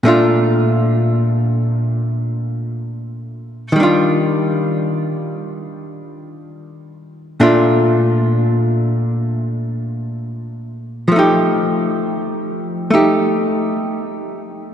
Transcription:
0.03 3.73 A#2 soft
0.03 3.74 A3 soft
0.03 3.75 D4 soft
0.08 3.76 F4 soft
3.72 7.40 D#3 soft
3.72 7.40 G3 soft
3.80 7.40 D4 soft
3.80 7.41 F4 soft
7.40 11.07 A#2 soft
7.40 11.08 A3 soft
7.40 11.08 D4 soft
7.40 11.09 F4 soft
11.08 14.73 F3 soft
11.08 12.89 A3 soft
11.16 12.92 D#4 soft
11.16 12.93 G4 soft
12.91 14.73 A3 soft
12.91 14.73 D#4 soft
12.91 14.73 G4 soft

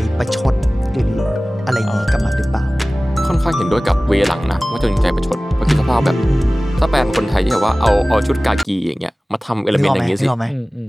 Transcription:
0.00 0.21 D#2 loud
0.00 0.27 G#2 medium
0.00 2.04 F3 medium
0.00 0.28 G3 medium
0.00 2.05 G3 medium
0.00 2.04 C4 medium
0.00 0.28 A#4 medium
0.00 0.29 C5 medium
0.00 0.96 G6 loud
0.27 1.01 G#2 medium
0.27 1.01 G3 medium
0.27 1.01 A#4 medium
0.27 1.02 C5 loud
0.27 closed hi-hat medium
0.45 0.91 A#1 loud
0.45 kick loud
0.63 2.40 C5 medium
0.63 kick medium
0.63 closed hi-hat medium
0.99 1.30 G#1 medium
0.99 kick medium
1.17 1.91 G#2 loud
1.17 1.91 G3 medium
1.17 1.92 A#4 medium
1.17 1.25 D5 medium
1.26 1.95 D#5 loud
1.36 2.40 A#4 medium
1.59 2.61 D#5 medium
1.72 2.06 F6 loud
1.82 2.81 F5 medium
2.08 3.30 C2 loud
2.08 2.96 B2 medium
2.08 2.96 C3 medium
2.08 4.94 D3 medium
2.08 4.94 E3 medium
2.08 2.97 E3 medium
2.08 4.94 G3 medium
2.08 2.97 D5 medium
2.08 2.76 G6 loud
2.08 kick loud
2.08 closed hi-hat soft
2.20 closed hi-hat medium
2.32 closed hi-hat medium
2.44 closed hi-hat medium
2.80 5.29 G4 medium
2.80 clap loud
2.80 closed hi-hat medium
3.16 3.90 C3 medium
3.16 3.90 B3 medium
3.16 3.90 E4 medium
3.16 3.91 D5 medium
3.16 3.54 E6 loud
3.16 closed hi-hat medium
3.34 kick medium
3.52 4.65 D6 loud
3.52 closed hi-hat medium
3.71 3.78 B1 soft
3.88 4.19 B1 loud
3.88 kick medium
4.07 4.80 C3 medium
4.07 4.81 B3 medium
4.07 4.81 E4 medium
4.07 4.81 D5 medium
4.24 4.32 C2 medium
4.24 5.29 A4 medium
4.24 clap loud
4.24 closed hi-hat medium
4.43 4.58 C2 medium
4.61 6.74 C6 loud
4.61 closed hi-hat medium
4.79 4.94 F#1 medium
4.97 5.27 F1 loud
4.97 7.83 F3 medium
4.97 5.85 F3 medium
4.97 7.83 C4 medium
4.97 7.83 E4 medium
4.97 5.86 E4 medium
4.97 7.83 G4 medium
4.97 5.86 G4 medium
4.97 7.83 A4 medium
4.97 5.86 A4 medium
4.97 kick loud
4.97 closed hi-hat medium
5.33 closed hi-hat medium
5.51 5.71 A1 medium
5.51 kick medium
5.69 6.00 C2 loud
5.69 clap loud
5.69 closed hi-hat medium
6.05 6.79 F3 medium
6.05 6.79 E4 medium
6.05 6.80 G4 medium
6.05 6.80 A4 loud
6.05 closed hi-hat medium
6.23 6.79 G1 medium
6.23 kick medium
6.41 kick medium
6.41 closed hi-hat medium
6.78 7.08 F1 loud
6.78 8.18 B4 medium
6.78 kick medium
6.96 7.69 F3 medium
6.96 7.70 E4 medium
6.96 7.70 G4 medium
6.96 7.70 C5 loud
7.14 7.21 A1 soft
7.14 clap loud
7.14 closed hi-hat medium
7.32 7.47 A1 medium
7.32 kick loud
7.50 7.88 E6 loud
7.50 open hi-hat medium
7.69 7.84 D2 loud
7.86 8.63 C#2 loud
7.86 8.63 C#3 medium
7.86 8.63 D#3 medium
7.86 8.63 G#3 medium
7.86 8.63 C4 medium
7.86 8.63 D#4 medium
7.86 8.63 F4 medium
7.86 7.94 D5 medium
7.86 8.55 G6 loud
7.86 kick loud
7.86 closed hi-hat medium
7.95 8.63 D#5 medium
8.22 closed hi-hat medium
8.58 8.63 C4 medium
8.58 8.63 F6 loud
8.58 clap loud
8.58 closed hi-hat medium

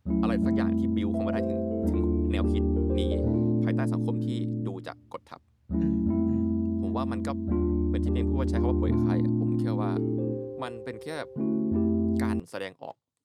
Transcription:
0.06 0.41 D2 medium
0.06 0.42 F#3 medium
0.06 0.42 A3 medium
0.06 0.43 C#4 medium
0.10 0.44 E4 medium
0.41 1.77 F2 medium
0.41 1.77 G3 medium
0.41 1.78 A3 medium
0.41 1.78 C4 medium
0.45 0.79 E4 medium
1.14 1.34 B4 soft
1.14 1.34 E5 medium
1.36 1.69 G4 medium
1.36 1.69 C5 medium
1.71 2.04 E4 soft
1.71 2.04 A4 medium
1.82 2.36 D#2 medium
1.82 2.37 G3 medium
1.82 2.37 A#3 medium
1.82 2.38 D4 medium
1.87 1.93 D#4 medium
1.94 2.42 F4 loud
2.39 2.86 D#2 medium
2.39 2.87 G3 medium
2.39 2.88 A#3 medium
2.39 2.54 D4 medium
2.44 2.53 G4 medium
2.55 2.75 D4 soft
2.55 2.75 G4 soft
2.77 2.89 F4 soft
2.77 2.89 A#4 medium
2.90 3.10 G4 medium
2.90 3.10 C5 medium
3.12 3.45 A4 soft
3.12 3.45 D5 medium
3.23 4.59 A#2 medium
3.23 4.59 A3 medium
3.23 4.60 C4 medium
3.23 4.61 D4 medium
3.28 3.34 E4 medium
3.34 4.65 F4 medium
5.69 6.06 D2 medium
5.69 6.06 F#3 medium
5.69 6.07 A3 medium
5.69 6.07 C#4 medium
5.75 6.08 E4 medium
6.05 7.41 F2 medium
6.05 7.42 G3 medium
6.05 6.15 G#3 medium
6.05 7.43 C4 medium
6.10 7.44 E4 medium
6.14 7.46 A3 medium
7.47 8.01 D#2 medium
7.47 8.01 G3 medium
7.47 8.02 A#3 medium
7.47 8.03 D4 medium
7.52 8.03 F4 loud
8.04 8.51 D#2 medium
8.04 8.52 G3 medium
8.04 8.52 A#3 medium
8.04 8.53 D4 medium
8.09 8.53 G4 medium
8.52 8.88 D#2 medium
8.52 8.89 G3 medium
8.52 8.89 A#3 medium
8.52 8.90 D4 medium
8.57 8.91 F4 medium
8.87 10.23 A#2 medium
8.87 10.24 A3 medium
8.87 9.25 C4 medium
8.87 9.25 D4 medium
8.92 9.26 F4 medium
9.48 9.81 C4 soft
9.48 9.80 F4 medium
9.83 9.95 D4 medium
9.83 9.95 G4 medium
9.96 10.16 E4 soft
9.96 10.16 A4 medium
10.18 10.51 G4 soft
10.18 10.51 C5 soft
11.36 11.71 D3 medium
11.36 11.71 A3 medium
11.36 11.72 C#4 medium
11.36 11.73 E4 medium
11.41 11.73 F#4 medium
11.71 12.40 F2 medium
11.71 12.40 A3 medium
11.71 12.40 C4 medium
11.71 12.40 E4 medium
11.76 12.40 G4 medium

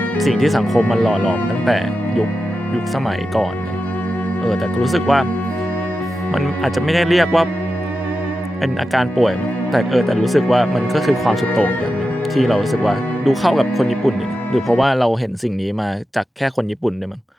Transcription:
0.00 0.10 F#3 medium
0.00 0.10 B3 medium
0.00 0.16 A#4 medium
0.11 1.36 G#2 medium
0.11 0.58 F3 medium
0.11 0.57 B3 medium
0.11 0.62 G#4 medium
0.59 1.99 F3 medium
0.59 1.99 B3 medium
0.59 1.09 F#4 medium
1.07 1.56 F4 medium
1.53 2.85 G#2 medium
1.53 2.54 D#4 medium
2.02 3.01 F3 soft
2.02 3.01 B3 soft
2.53 3.03 F4 medium
3.03 4.35 F#2 medium
3.03 8.42 F#4 medium
3.53 4.98 F#3 soft
3.53 4.41 A#3 soft
4.52 5.83 F#2 medium
4.52 5.52 A#3 medium
5.01 6.46 F#3 soft
5.50 6.02 D#4 medium
6.00 7.30 F#2 medium
6.00 6.97 C#4 medium
6.49 7.93 F#3 soft
6.97 7.48 E4 medium
7.46 8.78 F#2 medium
7.46 8.48 D#4 medium
7.96 8.93 F#3 soft
8.46 8.94 C#4 medium
8.95 14.63 B2 medium
8.95 11.81 F#3 medium
8.95 10.41 B3 medium
8.95 9.87 D#4 medium
9.90 10.40 G#4 medium
10.39 11.83 D#4 medium
10.39 11.35 F#4 medium
11.33 11.82 A#4 medium
11.80 13.25 D#3 medium
11.80 14.67 B3 medium
11.80 12.77 G#4 medium
12.75 13.23 F#4 medium
13.21 14.67 G#3 soft
13.21 14.18 D#4 medium
14.19 14.69 E4 medium
14.66 14.84 A#2 medium
14.66 14.84 F#3 medium
14.66 14.84 C#4 medium
14.66 14.84 F#4 medium

